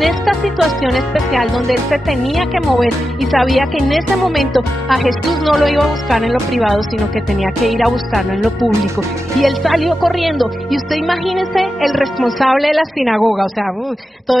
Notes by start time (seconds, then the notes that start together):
0.03 F#1 A#3 C#4 F4 F#4 A#4 F5 A#5, kick, closed hi-hat, tambourine
0.32 C#2 G#3 C#4 F4 F#4 G#4 A#4, closed hi-hat, tambourine
0.60 A#1 A#3 C#4 F4 F#4 A#4, snare, clap, closed hi-hat, tambourine
0.89 A#1 G#3 C#4 F4 F#4 G#4 C#5, kick, closed hi-hat, tambourine
1.18 F#3 A#3 C#4 F4 F#4 A#4, kick, closed hi-hat
1.47 G#1 C#4 F4 F#4 A#4, kick, closed hi-hat, tambourine
1.63 snare
1.75 G#1 C#4 F4 F#4 G#4 A#4, snare, clap, closed hi-hat, tambourine
2.04 A#1 C#4 F4 F#4 A#4, kick, open hi-hat
2.34 B1 A#3 B3 D#4 F#4 A#4 D#5 B5, kick, closed hi-hat, tambourine
2.63 F#2 B3 D#4 F#4 A#4, kick, closed hi-hat, tambourine
2.91 D#2 B3 D#4 F#4 A#4, snare, clap, closed hi-hat, tambourine
3.20 D#2 B3 D#4 F#4 A#4, kick, closed hi-hat, tambourine
3.49 B3 D#4 F#4 A#4, kick, closed hi-hat, tambourine
3.77 C#2 B3 D#4 F#4 G#4, kick, closed hi-hat, tambourine
4.07 A#1 B3 D#4 F#4 A#4, snare, clap, closed hi-hat, tambourine
4.35 B1 B3 D#4 F#4 A#4 C#5, kick, closed hi-hat, tambourine
4.64 C#2 A#3 C#4 F#4 A#4 F#5 C#6, kick, closed hi-hat, tambourine
4.94 F#2 G#3 A#3 C#4 F4 F#4 G#4 A#4, closed hi-hat, tambourine
5.23 D#2 A#3 C#4 F#4 A#4 C#5, snare, clap, closed hi-hat, tambourine
5.53 D#2 F#3 A#3 C#4 F#4 A#4, kick, snare, closed hi-hat, tambourine
5.80 C#2 G#3 C#4 F4 G#4 F5, kick, closed hi-hat
6.10 G#3 C#4 F4 G#4, kick, closed hi-hat, tambourine
6.26 B1
6.39 F#1 G#3 C#4 F4 G#4, snare, clap, closed hi-hat, tambourine
6.68 F1 G#3 C#4 F4 G#4, kick, closed hi-hat
6.97 F#1 A#3 C#4 F4 F#4 A#5, kick, closed hi-hat, tambourine
7.27 C#2 A#3 C#4 F4 F#4, kick, closed hi-hat, tambourine
7.56 A#1 A#3 C#4 F4 G#4 A#4, snare, clap, closed hi-hat, tambourine
7.85 A#1 A#3 C#4 F4 G#4, kick, closed hi-hat, tambourine
8.13 A#3 C#4 F4 F#4, kick, closed hi-hat, tambourine
8.42 G#1 A#3 C#4 F4 F#4, kick, closed hi-hat, tambourine
8.71 F#1 A#3 C#4 F4 F#4 A#4, snare
8.75 clap, tambourine
8.87 snare
9.01 F1 A#3 C#4 F4 F#4 A#4, snare, tambourine
9.16 snare
9.28 F#3 A#3 C#4 F4 A#4 F5, snare, open hi-hat
9.32 F#1 F4 A#4, tambourine
9.36 F#4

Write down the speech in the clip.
esta situación especial donde Él se tenía que mover y sabía que en ese momento a Jesús no lo iba a buscar en lo privado, sino que tenía que ir a buscarlo en lo público. Y Él salió corriendo, y usted imagínese el responsable de la sinagoga, o sea, todo